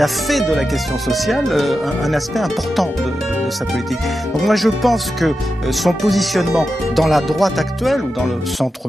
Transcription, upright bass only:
0.00 0.16 A#1 loud
0.17 0.51 G1 medium
0.51 0.85 C2 loud
0.86 1.19 A#1 medium
1.19 1.54 A1 loud
1.55 1.90 G1 medium
1.90 2.24 A#1 medium
2.25 2.46 D2 medium
2.47 muted upright bass stroke soft
2.59 2.94 F2 loud
2.95 3.29 D#2 medium
3.29 3.64 G2 medium
3.64 3.99 F2 medium
3.99 4.34 D#2 medium
4.35 4.69 D2 medium
4.70 5.04 B1 medium
5.05 5.39 C2 medium
5.39 5.73 A1 loud
5.74 6.08 G1 medium
6.08 6.43 A#1 medium
6.44 6.78 G1 medium
6.80 7.13 F#1 medium
7.15 7.35 G1 medium
7.37 muted upright bass stroke soft
7.49 7.83 C2 medium
7.85 8.18 D2 medium
8.19 8.53 F#2 loud

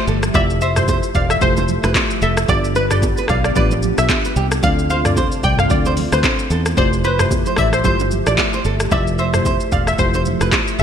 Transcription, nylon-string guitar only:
0.08 0.17 A4 medium
0.35 0.44 D5 loud
0.62 0.71 C5 medium
0.88 0.98 C5 medium
1.15 1.24 D5 medium
1.57 1.64 C5 medium
1.84 1.91 B4 medium
2.22 2.32 A4 medium
2.49 2.58 D5 medium
2.76 2.85 B4 medium
2.92 2.98 A4 medium
3.18 3.25 B4 medium
3.30 3.39 D5 medium
3.56 3.72 B4 loud
4.25 4.32 B4 medium
4.37 4.46 G4 medium
4.64 4.73 D5 loud
4.90 5.00 C5 medium
5.17 5.26 C5 medium
5.44 5.53 D5 medium
5.86 5.93 C5 medium
6.13 6.20 B4 medium
6.51 6.60 A4 medium
6.78 6.87 D5 medium
7.05 7.20 C5 medium
7.20 7.27 B4 medium
7.47 7.58 C5 medium
7.58 7.67 D5 medium
7.85 8.01 C5 medium
8.54 8.61 C5 medium
8.65 8.75 A4 medium
8.92 9.01 D5 loud
9.19 9.28 C5 medium
9.46 9.55 C5 medium
9.73 9.82 D5 medium
10.15 10.21 C5 medium
10.42 10.48 B4 medium

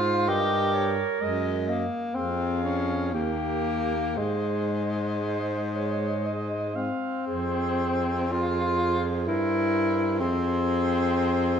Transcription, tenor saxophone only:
0.00 0.30 F4 medium
0.28 0.94 G4 medium
1.22 1.70 G#3 medium
1.69 2.16 A#3 medium
2.15 2.64 C4 medium
2.64 3.13 C#4 medium
3.14 4.19 A#3 medium
4.17 6.75 G#3 medium
6.76 8.34 C4 medium
8.32 9.10 F4 medium
9.27 10.18 E4 medium
10.20 11.60 C4 medium

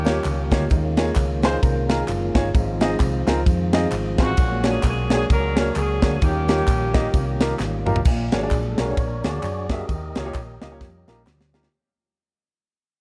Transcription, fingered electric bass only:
0.00 0.18 D#2 loud
0.25 0.48 C#2 medium
0.52 0.68 D2 medium
0.71 1.10 D#2 loud
1.16 1.56 C#2 loud
1.62 2.02 C2 loud
2.09 2.32 F#1 loud
2.35 2.52 G1 medium
2.55 2.94 G#1 loud
3.00 3.23 C2 loud
3.27 3.44 C#2 loud
3.46 3.86 F2 loud
3.92 4.15 G#1 loud
4.18 4.35 A1 medium
4.38 4.77 A#1 loud
4.83 5.23 B1 loud
5.30 5.69 C#2 loud
5.76 5.99 C#2 loud
6.03 6.19 D2 medium
6.22 6.61 D#2 loud
6.67 7.07 A#1 loud
7.14 7.53 C2 loud
7.60 7.83 G#1 medium
7.87 8.03 A1 medium
8.06 8.29 A#1 loud
8.32 8.49 G#1 loud
8.51 8.74 A#1 loud
8.79 8.95 B1 loud
8.97 9.20 A#1 loud
9.25 9.41 D2 loud
9.43 9.82 F#2 loud
9.89 10.12 D#2 loud
10.16 10.33 C#2 loud
10.35 10.58 A#1 loud
10.62 10.79 C#2 loud
10.81 11.04 F2 loud
11.08 11.24 A#1 loud
11.27 11.66 D2 loud

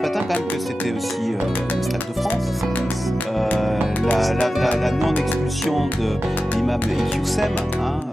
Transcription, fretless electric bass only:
1.41 1.97 B1 medium
2.16 2.23 B1 medium
2.32 2.59 B1 medium
2.61 3.18 B1 medium
3.36 3.43 B1 medium
3.51 3.79 B1 medium
3.81 4.38 F#1 loud
4.57 4.64 F#1 medium
4.72 4.99 F#1 loud
5.02 5.58 F#1 loud
5.78 5.84 F#1 medium
5.93 6.20 F#1 medium
6.23 6.79 F#1 medium
6.82 7.09 F#1 medium
7.12 7.39 F#1 medium
7.43 7.98 E1 medium

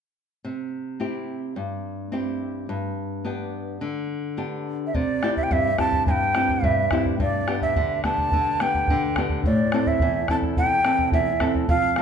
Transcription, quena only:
4.87 4.96 E5 medium
4.95 5.37 D5 medium
5.37 5.45 E5 medium
5.43 5.54 G5 medium
5.52 5.79 E5 medium
5.80 6.05 A5 medium
6.07 6.67 G5 medium
6.07 6.12 G#5 medium
6.65 7.06 E5 medium
7.22 7.60 D5 medium
7.62 8.01 E5 medium
8.05 8.63 A5 medium
8.62 9.17 G5 medium
9.46 9.89 D5 medium
9.87 10.29 E5 medium
10.30 10.36 A5 medium
10.58 11.09 G5 medium
11.14 11.52 E5 medium
11.69 12.01 F5 medium

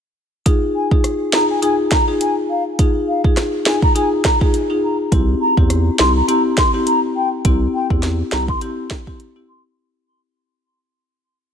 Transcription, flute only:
0.75 0.88 G#5 medium
1.34 1.46 A#5 medium
1.50 1.60 G#5 medium
1.63 1.75 G#5 medium
1.92 2.05 A#5 medium
2.21 2.34 G#5 medium
2.50 2.63 F5 medium
3.08 3.21 F5 medium
3.66 3.79 G#5 medium
3.83 3.93 A#5 medium
3.96 4.08 G#5 medium
4.25 4.38 A#5 medium
5.41 5.54 A#5 medium
5.99 6.12 C6 medium
6.16 6.26 A#5 medium
6.29 6.41 A#5 medium
6.58 6.71 C6 medium
6.87 6.99 A#5 medium
7.16 7.29 G5 medium
7.74 7.87 G5 medium
8.32 8.45 A#5 medium
8.49 8.59 C6 medium
9.49 9.62 C6 medium

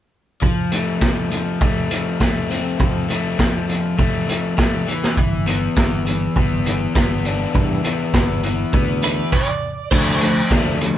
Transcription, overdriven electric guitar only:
0.42 1.01 F3 medium
0.72 1.60 A3 medium
1.02 1.30 F3 medium
1.31 1.90 F3 medium
1.61 2.20 A3 medium
1.91 2.78 F3 medium
2.21 3.07 A3 medium
2.50 3.98 C4 medium
2.79 3.36 F3 medium
3.08 3.96 A3 medium
3.38 3.67 F3 medium
3.68 4.26 F3 medium
3.98 4.55 A3 medium
4.27 4.87 F3 medium
4.57 4.87 A3 medium
4.87 5.16 E3 medium
5.17 5.75 E3 medium
5.46 6.35 B3 medium
5.76 6.05 E3 medium
6.06 6.65 E3 medium
6.36 6.94 B3 medium
6.66 7.54 E3 medium
6.95 7.84 B3 medium
7.26 8.74 D4 medium
7.55 8.14 E3 medium
7.85 8.72 B3 medium
8.15 8.43 E3 medium
8.44 9.02 E3 medium
8.73 9.32 B3 medium
9.03 9.32 E3 medium
9.92 10.20 F3 medium
9.92 10.20 A3 medium
9.92 10.20 D4 medium
10.21 10.48 F3 medium
10.21 10.48 A3 medium
10.50 10.78 F3 medium
10.50 10.79 A3 medium
10.50 10.79 D4 medium
10.81 10.97 F3 medium
10.81 10.97 A3 medium

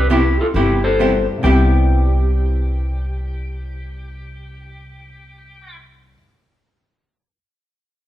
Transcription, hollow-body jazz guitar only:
0.10 0.22 C3 medium
0.10 0.22 G3 medium
0.10 0.22 B3 medium
0.10 0.22 E4 medium
0.10 0.22 G4 medium
0.55 0.77 C3 medium
0.55 0.78 G3 medium
0.55 0.78 B3 medium
0.55 0.78 E4 medium
0.55 0.78 G4 medium
0.99 1.11 C3 medium
0.99 1.11 G3 medium
0.99 1.12 B3 medium
0.99 1.12 E4 medium
0.99 1.12 G4 medium
1.43 6.16 C3 medium
1.43 6.17 G3 medium
1.43 6.18 B3 medium
1.43 6.19 E4 medium
1.43 6.19 G4 medium

